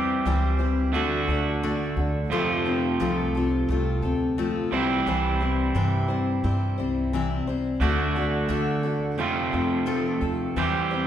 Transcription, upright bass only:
0.00 0.22 E2 medium
0.25 0.93 C#2 medium
0.93 1.26 D2 medium
1.28 1.93 D2 medium
1.96 2.29 D2 medium
2.31 2.96 F2 medium
3.00 3.65 C2 medium
3.69 4.01 C2 medium
4.03 4.68 D2 medium
4.72 5.04 C2 medium
5.06 5.71 C2 medium
5.75 6.39 G2 medium
6.44 6.76 G2 medium
6.79 7.43 C2 medium
7.47 7.79 C2 medium
7.80 8.46 D2 medium
8.49 9.19 D2 medium
9.19 9.51 F2 loud
9.54 10.18 F2 medium
10.21 10.54 D#2 medium
10.56 11.06 E2 medium

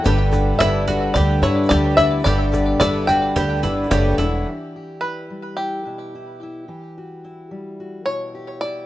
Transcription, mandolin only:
0.06 0.59 G4 medium
0.60 0.87 E4 medium
0.88 1.15 F#4 medium
1.16 1.42 G4 medium
1.43 1.70 E4 medium
1.70 1.97 G4 medium
1.98 2.25 E4 medium
2.26 2.80 G4 medium
2.81 3.08 E4 medium
3.09 3.35 F#4 medium
3.36 3.63 G4 medium
3.63 3.90 E4 medium
3.91 4.18 G4 medium
4.18 4.46 E4 medium

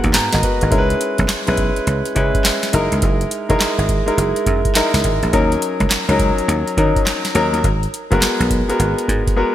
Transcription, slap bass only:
0.04 0.11 D#2 medium
0.15 0.28 G#2 loud
0.34 0.41 G#1 medium
0.62 0.73 G#1 medium
0.72 0.93 C#2 loud
1.19 1.27 B1 medium
1.48 1.70 B1 medium
1.87 2.01 C#2 medium
2.16 2.30 C#3 loud
2.73 2.87 F#1 loud
2.92 3.00 C#2 medium
3.02 3.24 F#1 loud
3.50 3.58 E1 medium
3.60 muted slap bass stroke soft
3.78 4.00 G#1 medium
4.17 4.31 F#1 medium
4.46 4.60 F#2 medium
4.94 5.02 C#2 medium
5.04 5.18 G#1 medium
5.22 5.30 A#1 medium
5.33 5.55 D#2 loud
5.80 5.88 C#2 medium
5.90 muted slap bass stroke soft
6.08 6.31 C#2 medium
6.48 6.62 D#2 medium
6.77 6.91 D#3 medium
7.35 7.49 D#2 medium
7.53 7.61 D#2 medium
7.64 7.86 G#1 loud
8.12 8.19 F#1 medium
8.22 muted slap bass stroke soft
8.40 8.62 B1 medium
8.79 8.93 G#1 medium
9.08 9.22 G#2 loud

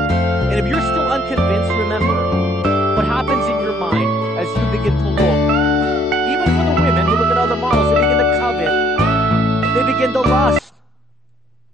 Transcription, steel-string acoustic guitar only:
0.09 0.41 F3 medium
0.09 0.42 A3 medium
0.09 0.42 C4 medium
0.09 0.41 F4 medium
0.09 0.40 A4 medium
0.41 0.73 C4 soft
0.41 0.73 F4 soft
0.41 0.73 A4 medium
0.73 1.05 F3 medium
0.73 1.05 A3 medium
0.73 1.06 C4 medium
0.73 1.05 F4 medium
0.73 1.04 A4 medium
1.05 1.36 C4 soft
1.05 1.37 F4 soft
1.05 1.37 A4 soft
1.36 1.68 A3 medium
1.36 1.69 C4 medium
1.36 1.68 F4 medium
1.36 1.67 A4 medium
1.68 2.00 C4 soft
1.68 2.01 F4 soft
1.68 2.00 A4 soft
2.00 2.64 F3 medium
2.00 2.63 A3 medium
2.00 2.65 C4 medium
2.00 2.65 F4 medium
2.00 2.66 A4 medium
2.64 2.96 G3 medium
2.64 2.97 D4 medium
2.64 2.96 G4 medium
2.64 2.94 A4 medium
2.95 3.27 D4 soft
2.95 3.27 G4 soft
2.95 3.28 A4 soft
3.27 3.60 G3 medium
3.27 3.60 D4 medium
3.27 3.60 G4 medium
3.27 3.58 A4 medium
3.59 3.91 D4 soft
3.59 3.92 G4 soft
3.59 3.91 A4 soft
3.90 4.22 A3 soft
3.90 4.22 C#4 medium
3.90 4.21 E4 medium
3.90 4.20 A4 medium
4.22 4.54 A3 soft
4.22 4.55 C#4 soft
4.22 4.55 E4 soft
4.22 4.54 A4 soft
4.55 5.18 A2 medium
4.55 5.18 E3 medium
4.55 5.17 A3 medium
4.55 5.19 C#4 medium
4.55 5.19 E4 medium
4.55 5.19 A4 medium
5.18 5.82 D3 medium
5.18 5.79 A3 medium
5.18 5.81 D4 medium
5.18 5.82 F#4 medium
5.18 5.82 A4 loud
5.80 6.45 A3 medium
5.80 6.46 D4 medium
5.80 6.46 F#4 medium
5.80 6.46 A4 medium
6.46 7.09 E3 medium
6.46 7.09 F#3 medium
6.46 7.08 B3 medium
6.46 7.09 E4 medium
6.46 7.10 G#4 medium
6.46 7.10 E5 medium
7.09 7.41 B3 medium
7.09 7.41 E4 medium
7.09 7.40 G#4 medium
7.09 7.39 E5 medium
7.40 7.73 B3 soft
7.40 7.73 E4 soft
7.40 7.73 G#4 soft
7.40 7.72 E5 soft
7.73 8.36 D3 medium
7.73 8.35 D4 medium
7.73 8.36 F#4 medium
7.73 8.37 A4 medium
7.73 8.37 D5 medium
8.36 8.68 D4 medium
8.36 8.68 F#4 medium
8.36 8.68 A4 medium
8.36 8.67 D5 medium
8.68 9.00 F#4 soft
8.68 9.00 A4 soft
8.68 9.00 D5 medium
8.99 9.63 A2 medium
8.99 9.63 A3 medium
8.99 9.61 C#4 medium
8.99 9.62 E4 medium
8.99 9.63 A4 medium
8.99 9.63 C#5 medium
9.62 10.26 C#4 medium
9.62 10.27 E4 medium
9.62 10.27 A4 medium
9.62 10.27 C#5 medium
10.26 10.59 D3 medium
10.26 10.59 D4 medium
10.26 10.59 F#4 loud
10.26 10.59 A4 medium
10.26 10.59 D5 loud

